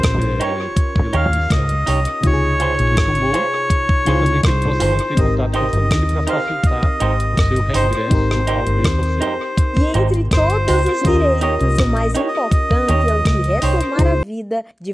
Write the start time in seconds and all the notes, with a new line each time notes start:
Already playing: C#4 F4 G4 A#4 C5
0.03 A#1, kick, cross-stick, closed hi-hat
0.22 closed hi-hat
0.40 D#4 G4 C#5, closed hi-hat
0.77 kick, closed hi-hat
0.96 kick
1.13 D#2 D#4 G4 C#5 F5, closed hi-hat
1.33 closed hi-hat
1.50 C#2 D#5, kick, cross-stick, closed hi-hat
1.69 closed hi-hat
1.86 C2 D#4 G4 C#5, open hi-hat
2.05 closed hi-hat
2.21 C#2 C3 D#4 F4, kick, closed hi-hat
2.26 G4 C#5
2.33 G#4
2.60 F4 G#4 C5, closed hi-hat
2.79 A#1, closed hi-hat
2.97 G#1, kick, cross-stick, closed hi-hat
3.15 closed hi-hat
3.33 F4 G#4 C5, closed hi-hat
3.70 kick, closed hi-hat
3.89 kick
4.05 C#2 C3 D#4 E4 F4 G#4 C5, closed hi-hat
4.14 F4
4.26 closed hi-hat
4.43 C2 C5, kick, cross-stick, closed hi-hat
4.62 closed hi-hat
4.80 G1 F4 G#4 C5, open hi-hat
4.99 closed hi-hat
5.15 G#1 C4 D#4 G4 D#5, kick, closed hi-hat
5.20 A#4
5.53 D#4 G4 C5 D#5, closed hi-hat
5.73 G1, closed hi-hat
5.91 D#2, kick, cross-stick, closed hi-hat
6.09 closed hi-hat
6.27 D#4 G4 C5 F5, closed hi-hat
6.64 D#5, kick, closed hi-hat
6.83 kick
7.00 G#1 D#4 G4 C5, closed hi-hat
7.20 closed hi-hat
7.37 G1 D#5, kick, cross-stick, closed hi-hat
7.56 closed hi-hat
7.74 G1 D#4 G4 C5, open hi-hat
7.93 closed hi-hat
8.08 G#1 C4 D#4, kick, closed hi-hat
8.12 G4 A#4
8.31 cross-stick
8.47 D#4 G4 C5, closed hi-hat
8.67 G1, closed hi-hat
8.84 D#2, kick, cross-stick, closed hi-hat
9.03 closed hi-hat
9.21 D#4 G4 C5, closed hi-hat
9.57 kick, closed hi-hat
9.77 kick
9.94 G#1 D#4 G4 C5, closed hi-hat
10.14 closed hi-hat
10.31 G1 C5, kick, cross-stick, closed hi-hat
10.50 closed hi-hat
10.68 C#2 D#4 G4 C5, open hi-hat
10.86 closed hi-hat
11.01 D#2 C#4 F4, kick, closed hi-hat
11.06 G4 A#4 D#5
11.41 D#4 G4 C#5 D#5, closed hi-hat
11.61 C2, closed hi-hat
11.78 A#1, kick, cross-stick, closed hi-hat
11.97 closed hi-hat
12.15 D#4 G4 C#5, closed hi-hat
12.28 D#5
12.51 D#5, kick, closed hi-hat
12.71 kick
12.88 D#2 D#4 G4 C#5, closed hi-hat
13.08 closed hi-hat
13.25 C#2, kick, cross-stick, closed hi-hat
13.44 closed hi-hat
13.62 C2 D#4 G4 C5 C#5, open hi-hat
13.81 closed hi-hat
13.96 C#2 D#4 F4, kick, closed hi-hat
14.00 G#4 C5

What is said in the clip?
é, pela punição que tomou e também que ele possa manter contato com a família para facilitar o seu reingresso ao meio social. E entre todos os direitos, o mais importante é o de retomar a vida de